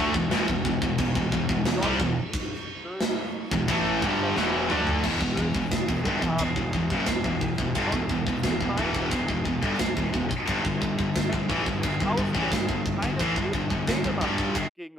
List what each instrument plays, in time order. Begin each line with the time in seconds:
Already playing: picked electric bass D2, distorted electric guitar D3 A3
0.14 picked electric bass E1, distorted electric guitar E2 B2, kick
0.31 picked electric bass E1, distorted electric guitar E2 B2, snare, crash
0.48 picked electric bass E1, distorted electric guitar E2 B2, kick
0.65 picked electric bass E1, distorted electric guitar E2 B2, kick
0.82 picked electric bass E1, distorted electric guitar E2 B2, kick
0.98 picked electric bass E1, distorted electric guitar E2 B2, kick, crash
1.15 picked electric bass E1, distorted electric guitar E2 B2, kick
1.32 picked electric bass E1, distorted electric guitar E2 B2, kick
1.49 picked electric bass E1, distorted electric guitar E2 B2, kick
1.65 picked electric bass E1, distorted electric guitar E2 B2, snare, crash
1.82 picked electric bass C2, distorted electric guitar C3 G3, kick
1.99 picked electric bass E1, distorted electric guitar E2 B2, kick
2.33 kick, crash
3.00 snare, crash
3.51 picked electric bass E1, distorted electric guitar E2 B2, kick
3.68 picked electric bass A1, distorted electric guitar A2 E3 A3, kick, crash
4.01 picked electric bass G1, distorted electric guitar G2 D3 G3, kick
4.35 picked electric bass E1, distorted electric guitar E2 B2 E3, snare
4.68 picked electric bass D2, distorted electric guitar D3 A3 D4, mid tom
4.87 floor tom
5.03 picked electric bass E1, distorted electric guitar E2 B2, kick, crash
5.20 picked electric bass E1, distorted electric guitar E2 B2, kick
5.36 picked electric bass E1, distorted electric guitar E2 B2, kick
5.54 picked electric bass E1, distorted electric guitar E2 B2, kick
5.71 kick, snare, ride bell
5.88 picked electric bass E1, distorted electric guitar E2 B2, kick
6.05 picked electric bass G1, distorted electric guitar G2 D3, kick
6.22 picked electric bass E1, distorted electric guitar E2 B2, kick
6.38 picked electric bass E1, distorted electric guitar E2 B2, kick, ride bell
6.56 picked electric bass E1, distorted electric guitar E2 B2, kick
6.73 picked electric bass E1, distorted electric guitar E2 B2, kick
6.90 picked electric bass F#1, distorted electric guitar F#2 C#3, kick
7.06 picked electric bass E1, distorted electric guitar E2 B2, kick, snare, ride bell
7.24 picked electric bass E1, distorted electric guitar E2 B2, kick
7.41 kick
7.58 picked electric bass E1, distorted electric guitar E2 B2, kick
7.75 picked electric bass G1, distorted electric guitar G2 D3, kick, ride bell
7.92 picked electric bass E1, distorted electric guitar E2 B2, kick
8.09 picked electric bass E1, distorted electric guitar E2 B2, kick
8.26 picked electric bass E1, distorted electric guitar E2 B2, kick
8.43 picked electric bass E1, distorted electric guitar E2 B2, kick, snare, ride bell
8.60 picked electric bass E1, distorted electric guitar E2 B2, kick
8.77 picked electric bass E1, distorted electric guitar E2 B2 E3, kick
8.95 kick
9.11 picked electric bass E1, distorted electric guitar E2 B2, kick, ride bell
9.28 picked electric bass E1, distorted electric guitar E2 B2, kick
9.44 picked electric bass E1, distorted electric guitar E2 B2, kick
9.62 picked electric bass G1, distorted electric guitar G2 D3, kick
9.79 picked electric bass E1, distorted electric guitar E2 B2, kick, snare, ride bell
9.97 picked electric bass E1, distorted electric guitar E2 B2, kick
10.13 picked electric bass E1, distorted electric guitar E2 B2, kick
10.29 muted distorted electric guitar stroke, muted picked electric bass stroke, kick
10.46 picked electric bass G1, distorted electric guitar G2 D3, kick, ride bell
10.64 picked electric bass G1, distorted electric guitar G2 D3, kick
10.81 picked electric bass G1, distorted electric guitar G2 D3, kick
10.98 picked electric bass G1, distorted electric guitar G2 D3, kick
11.16 kick, snare, ride bell
11.32 picked electric bass G1, distorted electric guitar G2 D3, kick
11.49 picked electric bass A1, distorted electric guitar A2 E3, kick
11.66 picked electric bass G1, distorted electric guitar G2 D3, kick
11.83 picked electric bass G1, distorted electric guitar G2 D3, kick, ride bell
12.00 picked electric bass G1, distorted electric guitar G2 D3, kick
12.17 picked electric bass G1, distorted electric guitar G2 D3, kick
12.33 picked electric bass A1, distorted electric guitar A2 E3, kick
12.51 picked electric bass G1, distorted electric guitar G2 D3, kick, snare, ride bell
12.68 picked electric bass G1, distorted electric guitar G2 D3, kick
12.86 kick
13.02 picked electric bass G1, distorted electric guitar G2 D3, kick
13.19 picked electric bass A1, distorted electric guitar A2 E3, kick, ride bell
13.36 picked electric bass G1, distorted electric guitar G2 D3, kick
13.53 picked electric bass G1, distorted electric guitar G2 D3, kick
13.70 picked electric bass G1, distorted electric guitar G2 D3, kick
13.87 picked electric bass G1, distorted electric guitar G2 D3, kick, snare, ride bell
14.04 picked electric bass G1, distorted electric guitar G2 D3, kick
14.21 picked electric bass G1, distorted electric guitar G2 D3 G3, kick
14.38 kick
14.55 picked electric bass G1, distorted electric guitar G2 D3, kick, ride bell